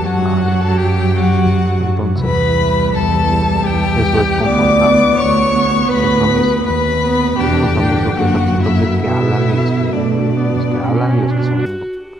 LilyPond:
<<
  \new Staff \with { instrumentName = "Violin" } { \time 3/4 \key b \minor \tempo 4 = 80 fis''8. a''16 g''8 fis''4 r8 | b''4 a''4 g''4 | d'''4 cis'''4 b''4 | b''4 g''4 fis''8 e''8 |
e''4 d''4. r8 | }
  \new Staff \with { instrumentName = "Violin" } { \time 3/4 \key b \minor fis'8. a'16 g'8 fis'4 r8 | b'4 a'4 g'4 | d''4 cis''4 b'4 | b'4 g'4 fis'8 e'8 |
e'4 d'4. r8 | }
  \new Staff \with { instrumentName = "Viola" } { \time 3/4 \key b \minor fis2. | r8 g4 g4 g8 | b8 b4 b4 b8 | r8 b8 d'8 d'8 ais8 ais8 |
b8 b8 a8 b8 cis'8 d'8 | }
  \new Staff \with { instrumentName = "Cello" } { \clef bass \time 3/4 \key b \minor fis,2. | e,4 e,4 e,4 | d,4 d,4 d,4 | dis,4 e,4 fis,4 |
b,4 b,4 b,4 | }
>>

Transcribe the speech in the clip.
nada bien. Entonces, eso es confrontar. Entonces vamos ya contamos lo que es la persona tóxica que hablan y los que, los que hablan y los que son